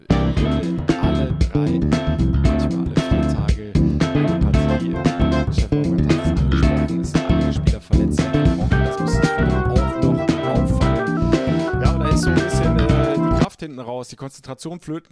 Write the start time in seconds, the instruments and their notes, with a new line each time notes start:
0.10 fingered electric bass C2, tine electric piano E3 A#3 D4, horn section A#3 D4 G4 D5, clean electric guitar C4 E4 A#4 D5, kick, snare, crash
0.36 fingered electric bass D2, tine electric piano D3, clean electric guitar C4 F4 A4 E5, kick, closed hi-hat, muted conga
0.51 tine electric piano C4 E4, closed hi-hat
0.62 tine electric piano F3 C4 E4, closed hi-hat, muted conga
0.78 muted fingered electric bass stroke, high conga
0.89 clean electric guitar C4 F4 A4 F5, muted fingered electric bass stroke, snare, clap, closed hi-hat, muted conga
1.03 fingered electric bass D2, tine electric piano F3 C4 E4, clean electric guitar C4 F4 A4 E5, high conga, low conga
1.15 closed hi-hat, muted conga
1.30 tine electric piano D3, low conga
1.41 muted fingered electric bass stroke, kick, closed hi-hat, muted conga
1.55 fingered electric bass D3
1.66 tine electric piano F3 C4 E4, closed hi-hat, muted conga, high conga
1.82 fingered electric bass D2, high conga
1.92 clean electric guitar C4 F4 A4 E5, tine electric piano C4 E4, snare, clap, closed hi-hat, muted conga, high conga
2.07 fingered electric bass D#2, tine electric piano D3
2.19 fingered electric bass C2, tine electric piano F3 C4 E4, closed hi-hat, muted conga, high conga
2.33 fingered electric bass C#2, low conga
2.44 fingered electric bass D2, tine electric piano D3, clean electric guitar C4 F4 A4 E5, kick, closed hi-hat
2.60 tine electric piano C4 E4
2.69 tine electric piano F3 C4 E4, closed hi-hat, muted conga
2.86 muted fingered electric bass stroke, high conga
2.97 clean electric guitar C4 F4 A4 E5, muted fingered electric bass stroke, snare, clap, closed hi-hat, muted conga
3.11 fingered electric bass D2, tine electric piano F3 C4 E4, clean electric guitar C4 F4 A4 E5, high conga, low conga
3.23 closed hi-hat, muted conga
3.38 tine electric piano D3, low conga
3.48 kick, closed hi-hat
3.75 fingered electric bass D2, tine electric piano F3 C4 E4, kick, closed hi-hat, muted conga, high conga
3.90 high conga
4.01 clean electric guitar C4 F4 A4 E5, snare, clap, closed hi-hat, muted conga, high conga
4.15 fingered electric bass D3, clean electric guitar C4 F4 A4 E5
4.27 tine electric piano F3 C4 E4, closed hi-hat, muted conga, high conga
4.41 fingered electric bass C#2, low conga
4.53 fingered electric bass D2, tine electric piano D3, clean electric guitar C4 F4 A4 E5, kick, closed hi-hat, muted conga
4.68 horn section A3 C4 F4 C5, tine electric piano C4 E4, closed hi-hat
4.80 tine electric piano F3 C4 E4, closed hi-hat
4.93 horn section A3 C4 F4 C5, muted fingered electric bass stroke, high conga
5.04 clean electric guitar C4 F4 A4 F5, muted fingered electric bass stroke, snare, clap, closed hi-hat
5.19 fingered electric bass D2, tine electric piano F3 C4 E4, clean electric guitar C4 F4 A4 E5, high conga, low conga
5.31 horn section A3 C4 F4 C5, closed hi-hat, muted conga
5.47 tine electric piano D3, low conga
5.58 muted fingered electric bass stroke, kick, closed hi-hat, muted conga
5.72 fingered electric bass D3
5.84 tine electric piano F3 C4 E4, closed hi-hat, muted conga, high conga
5.98 fingered electric bass D2, high conga
6.09 clean electric guitar C4 F4 A4 E5, snare, clap, closed hi-hat, muted conga, high conga
6.25 fingered electric bass D#2, tine electric piano F3 C4 E4, closed hi-hat
6.36 fingered electric bass C2, tine electric piano D3, closed hi-hat, high conga
6.51 fingered electric bass C#2, tine electric piano F3 C4 E4, low conga
6.62 fingered electric bass D2, tine electric piano D3, clean electric guitar C4 F4 A4 E5, kick, closed hi-hat
6.77 tine electric piano C4 E4, closed hi-hat
6.88 tine electric piano F3 C4 E4, closed hi-hat, muted conga
7.04 muted fingered electric bass stroke, high conga
7.15 clean electric guitar C4 F4 A4 E5, muted fingered electric bass stroke, snare, clap, closed hi-hat
7.29 fingered electric bass D2, tine electric piano F3 C4 E4, clean electric guitar C4 F4 A4 E5, high conga, low conga
7.41 closed hi-hat
7.55 tine electric piano D3, low conga
7.67 kick, closed hi-hat, muted conga
7.93 fingered electric bass D2, tine electric piano F3 C4 E4, kick, closed hi-hat, high conga
8.08 high conga
8.19 clean electric guitar C4 F4 A4 E5, tine electric piano C4 E4, snare, clap, closed hi-hat, muted conga, high conga
8.33 fingered electric bass D3, tine electric piano D3, clean electric guitar C4 F4 A4 E5, closed hi-hat
8.45 tine electric piano F3 C4 E4, kick, open hi-hat, high conga
8.61 fingered electric bass B1, low conga
8.71 fingered electric bass C2, tine electric piano C3, clean electric guitar D4 G4 A#4 E5, tonewheel organ G4, kick, closed hi-hat
8.86 tine electric piano A#3 D4, closed hi-hat
8.97 tine electric piano E3 A#3 D4, horn section G3 C4 E4 C5, closed hi-hat, muted conga
9.07 tonewheel organ A#4
9.13 fingered electric bass A#1, horn section A#3 E4 G4 E5, high conga
9.23 clean electric guitar D4 G4 A#4 G5, snare, clap, closed hi-hat
9.38 fingered electric bass C2, tine electric piano E3 A#3 D4, horn section A#3 E4 G4 E5, clean electric guitar D4 G4 A#4 E5, high conga
9.42 tonewheel organ F#4
9.50 horn section G3 C4 E4 C5, closed hi-hat
9.65 tine electric piano C3, low conga
9.76 fingered electric bass C2, horn section G3 A#3 E4 A#4, tonewheel organ E4, kick, closed hi-hat
9.93 horn section G3 C4 E4 C5
10.02 fingered electric bass C3, tine electric piano E3 A#3 D4, closed hi-hat, muted conga, high conga
10.12 tonewheel organ E4
10.16 horn section A#3 E4 G4 E5, high conga
10.29 tine electric piano A#3 D4, clean electric guitar D4 G4 A#4 E5, snare, clap, closed hi-hat, muted conga, high conga
10.42 tine electric piano C3, horn section A#3 E4 G4 E5, closed hi-hat
10.47 tonewheel organ C4
10.54 fingered electric bass C2, tine electric piano E3 A#3 D4, closed hi-hat, high conga
10.70 fingered electric bass B1, low conga
10.81 fingered electric bass C2, tine electric piano C3, clean electric guitar D4 G4 A#4 E5, tonewheel organ E4, kick, closed hi-hat, muted conga
10.95 tine electric piano A#3 D4, tonewheel organ G4, closed hi-hat
11.07 tine electric piano E3 A#3 D4, closed hi-hat
11.17 tonewheel organ E4
11.22 fingered electric bass A#1, high conga
11.33 tonewheel organ C4, clean electric guitar D4 G4 A#4 E5, snare, clap, closed hi-hat, muted conga
11.47 tine electric piano E3 A#3 D4, clean electric guitar D4 G4 A#4 E5, high conga
11.52 tonewheel organ E4
11.59 closed hi-hat, muted conga
11.68 tonewheel organ F#4
11.73 tine electric piano C3, low conga
11.84 fingered electric bass C2, tonewheel organ E4, kick, closed hi-hat, muted conga
12.05 tonewheel organ D#4
12.11 tine electric piano E3 A#3 D4, kick, closed hi-hat, muted conga, high conga
12.23 fingered electric bass E2, tonewheel organ F#4, high conga
12.37 tine electric piano A#3 D4, clean electric guitar D4 G4 A#4 E5, tonewheel organ G4, snare, clap, closed hi-hat, muted conga, high conga
12.51 fingered electric bass C2, tine electric piano C3, clean electric guitar D4 G4 A#4 E5, closed hi-hat
12.63 fingered electric bass A#1, tine electric piano E3 A#3 D4, tonewheel organ E4, closed hi-hat, muted conga, high conga
12.78 fingered electric bass B1, low conga
12.89 fingered electric bass C2, tine electric piano C3, clean electric guitar D4 G4 A#4 E5, kick, closed hi-hat, muted conga
13.04 tine electric piano A#3 D4, closed hi-hat
13.14 tine electric piano E3 A#3 D4, horn section G3 C4 E4 C5, closed hi-hat, muted conga
13.30 fingered electric bass A#1, horn section A#3 E4 G4 E5, high conga
13.41 snare, clap, closed hi-hat